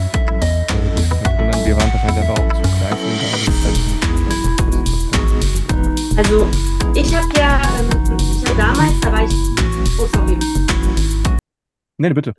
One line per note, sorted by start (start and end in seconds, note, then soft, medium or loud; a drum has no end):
0.00 0.12 E5 loud
0.13 0.39 F#3 medium
0.13 0.40 C#4 medium
0.13 0.40 E4 medium
0.13 0.40 A4 medium
0.13 0.43 E5 loud
0.13 muted clean electric guitar stroke soft
0.13 kick loud
0.13 closed hi-hat medium
0.28 0.37 E4 medium
0.41 0.62 E2 medium
0.41 0.51 C#4 medium
0.41 1.24 D#5 loud
0.41 open hi-hat medium
0.69 0.90 F#2 medium
0.69 1.02 F#3 medium
0.69 0.78 B3 medium
0.69 1.02 C#4 medium
0.69 1.02 E4 medium
0.69 1.02 A4 medium
0.69 kick loud
0.69 snare medium
0.69 clap loud
0.69 clap medium
0.69 closed hi-hat medium
0.97 1.18 E2 medium
0.97 muted clean electric guitar stroke soft
0.97 open hi-hat medium
1.11 1.20 B3 medium
1.25 1.35 F#2 loud
1.25 1.34 F#4 medium
1.25 1.82 E5 loud
1.25 kick loud
1.25 closed hi-hat medium
1.38 1.71 F#3 medium
1.38 1.71 C#4 medium
1.38 1.71 E4 medium
1.38 1.71 A4 medium
1.38 muted clean electric guitar stroke soft
1.53 1.62 C#4 medium
1.53 open hi-hat medium
1.67 1.87 C#2 medium
1.80 2.08 F#5 loud
1.80 kick loud
1.80 snare loud
1.80 clap medium
1.80 clap loud
1.80 closed hi-hat medium
2.08 2.29 E2 medium
2.08 2.21 F#3 medium
2.08 2.21 C#4 medium
2.08 2.21 E4 medium
2.08 2.17 E4 medium
2.08 2.21 A4 medium
2.08 2.24 F#5 loud
2.08 open hi-hat medium
2.22 3.19 E5 loud
2.35 2.62 F#3 medium
2.35 2.62 C#4 medium
2.35 2.62 E4 medium
2.35 2.62 A4 medium
2.35 muted clean electric guitar stroke soft
2.35 kick loud
2.35 closed hi-hat medium
2.35 reverse cymbal medium
2.50 2.59 E4 medium
2.64 2.84 F#2 loud
2.64 2.73 C#4 medium
2.64 open hi-hat medium
2.91 3.24 F#3 medium
2.91 3.01 B3 medium
2.91 3.24 C#4 medium
2.91 3.24 E4 medium
2.91 3.24 A4 loud
3.19 muted clean electric guitar stroke soft
3.33 3.42 B3 medium
3.47 3.68 E1 loud
3.47 3.73 E3 medium
3.47 3.73 G#3 medium
3.47 3.73 B3 medium
3.47 4.04 D#4 loud
3.47 3.73 D#4 medium
3.47 3.73 G#4 medium
3.47 kick loud
3.47 closed hi-hat medium
3.47 crash loud
3.47 impact medium
3.47 shaker medium
3.61 shaker medium
3.75 3.95 E1 loud
3.75 open hi-hat medium
3.75 shaker medium
3.89 shaker medium
4.02 4.23 E2 medium
4.02 4.28 E3 medium
4.02 4.29 G#3 medium
4.02 4.29 B3 medium
4.02 4.29 D#4 medium
4.02 4.30 E4 loud
4.02 4.29 G#4 medium
4.02 kick loud
4.02 snare medium
4.02 clap medium
4.02 clap loud
4.02 closed hi-hat medium
4.02 shaker medium
4.16 shaker medium
4.30 5.15 E4 loud
4.30 open hi-hat medium
4.30 shaker medium
4.44 4.55 E1 medium
4.44 shaker medium
4.58 4.79 E1 loud
4.58 4.84 E3 medium
4.58 4.84 G#3 medium
4.58 4.84 B3 medium
4.58 4.84 D#4 medium
4.58 4.84 F#4 medium
4.58 kick loud
4.58 closed hi-hat medium
4.58 shaker medium
4.72 shaker medium
4.86 5.07 E1 medium
4.86 open hi-hat medium
4.86 shaker medium
5.00 shaker medium
5.13 5.34 G#1 loud
5.13 5.40 E3 medium
5.13 5.40 G#3 medium
5.13 5.40 B3 medium
5.13 5.40 D#4 medium
5.13 5.55 F#4 loud
5.13 5.40 G#4 medium
5.13 kick loud
5.13 snare medium
5.13 clap medium
5.13 clap loud
5.13 closed hi-hat medium
5.13 shaker medium
5.28 shaker medium
5.41 5.62 F#1 loud
5.41 open hi-hat medium
5.41 shaker medium
5.56 shaker medium
5.69 5.90 E1 loud
5.69 5.95 E3 medium
5.69 5.95 G#3 medium
5.69 5.95 B3 medium
5.69 6.26 D#4 loud
5.69 5.95 D#4 medium
5.69 5.95 B4 medium
5.69 kick loud
5.69 closed hi-hat medium
5.69 shaker medium
5.83 shaker medium
5.97 open hi-hat medium
5.97 shaker medium
6.11 6.21 E1 loud
6.11 shaker medium
6.24 6.45 E1 medium
6.24 6.51 E3 medium
6.24 6.51 G#3 medium
6.24 6.51 B3 medium
6.24 6.51 D#4 medium
6.24 6.79 E4 loud
6.24 6.51 G#4 medium
6.24 kick loud
6.24 snare loud
6.24 clap medium
6.24 clap loud
6.24 closed hi-hat medium
6.24 shaker medium
6.39 shaker medium
6.53 6.83 F#1 loud
6.53 open hi-hat medium
6.53 shaker medium
6.66 shaker medium
6.80 7.06 E3 medium
6.80 7.06 G#3 medium
6.80 7.06 B3 medium
6.80 7.06 D#4 medium
6.80 7.32 E4 loud
6.80 7.06 G#4 medium
6.80 kick loud
6.80 closed hi-hat medium
6.80 shaker medium
6.94 shaker medium
7.08 7.29 E1 loud
7.08 open hi-hat medium
7.08 shaker medium
7.22 shaker medium
7.35 7.62 E3 medium
7.35 7.62 G#3 medium
7.35 7.62 B3 medium
7.35 7.62 D#4 medium
7.35 7.74 F#4 loud
7.35 7.62 F#4 medium
7.35 kick loud
7.35 snare medium
7.35 clap loud
7.35 clap medium
7.35 closed hi-hat medium
7.35 shaker medium
7.50 7.60 E1 medium
7.50 shaker medium
7.63 7.74 F#1 loud
7.63 8.30 E3 medium
7.63 8.30 F#3 medium
7.63 8.30 A3 medium
7.63 8.30 C#4 medium
7.63 8.30 F#4 medium
7.63 open hi-hat medium
7.63 shaker medium
7.77 7.88 E1 medium
7.77 shaker medium
7.91 8.12 F#1 loud
7.91 8.48 D#4 loud
7.91 kick loud
7.91 closed hi-hat medium
7.91 shaker medium
8.05 shaker medium
8.19 8.40 F#1 loud
8.19 open hi-hat medium
8.19 shaker medium
8.33 shaker medium
8.46 8.67 F#2 loud
8.46 8.73 E3 medium
8.46 8.73 F#3 medium
8.46 8.73 A3 medium
8.46 8.73 C#4 medium
8.46 9.01 E4 loud
8.46 8.73 F#4 medium
8.46 kick loud
8.46 snare medium
8.46 clap medium
8.46 clap loud
8.46 closed hi-hat medium
8.46 shaker medium
8.60 shaker medium
8.75 open hi-hat medium
8.75 shaker medium
8.88 8.99 F#1 loud
8.88 shaker medium
9.02 9.23 F#1 loud
9.02 9.28 E3 medium
9.02 9.28 F#3 medium
9.02 9.28 A3 medium
9.02 9.29 C#4 medium
9.02 9.59 E4 loud
9.02 9.29 F#4 medium
9.02 kick loud
9.02 closed hi-hat medium
9.02 shaker medium
9.16 shaker medium
9.30 9.51 F#1 medium
9.30 open hi-hat medium
9.30 shaker medium
9.44 shaker medium
9.58 9.79 A1 loud
9.58 9.84 E3 medium
9.58 9.84 F#3 medium
9.58 9.84 A3 medium
9.58 9.84 C#4 medium
9.58 10.00 F#4 loud
9.58 9.84 F#4 medium
9.58 kick loud
9.58 snare medium
9.58 clap loud
9.58 clap medium
9.58 closed hi-hat medium
9.58 shaker medium
9.72 shaker medium
9.86 10.06 E1 medium
9.86 open hi-hat medium
9.86 shaker medium
10.00 shaker medium
10.13 10.34 F#1 loud
10.13 10.39 E3 medium
10.13 10.40 F#3 medium
10.13 10.40 A3 medium
10.13 10.40 C#4 medium
10.13 10.39 D#4 loud
10.13 10.40 F#4 medium
10.13 kick loud
10.13 closed hi-hat medium
10.13 shaker medium
10.28 shaker medium
10.41 10.67 D#4 medium
10.41 open hi-hat medium
10.41 shaker medium
10.55 10.66 F#1 loud
10.55 shaker medium
10.69 10.90 F#1 loud
10.69 10.95 E3 medium
10.69 10.95 F#3 medium
10.69 10.95 A3 medium
10.69 10.95 C#4 medium
10.69 11.26 E4 loud
10.69 10.95 F#4 medium
10.69 kick loud
10.69 snare loud
10.69 clap medium
10.69 clap loud
10.69 closed hi-hat medium
10.69 shaker medium
10.83 shaker medium
10.97 11.28 G#1 loud
10.97 open hi-hat medium
10.97 shaker medium
11.11 shaker medium
11.24 11.39 E3 medium
11.24 11.39 F#3 medium
11.24 11.39 A3 medium
11.24 11.39 C#4 medium
11.24 11.39 F#4 loud
11.24 11.39 F#4 medium
11.24 kick loud
11.24 closed hi-hat medium
11.24 shaker medium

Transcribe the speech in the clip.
Mhm. Also würde mich wahrscheinlich wundern. Wir waren wahrscheinlich einfach auch zu klein zu dem damaligen Zeitpunkt. Ähm, das, das kann natürlich schon sein. Also, ich habe ja, ähm, ich habe damals, da war ich, Mhm. oh, sorry. Nee, bitte.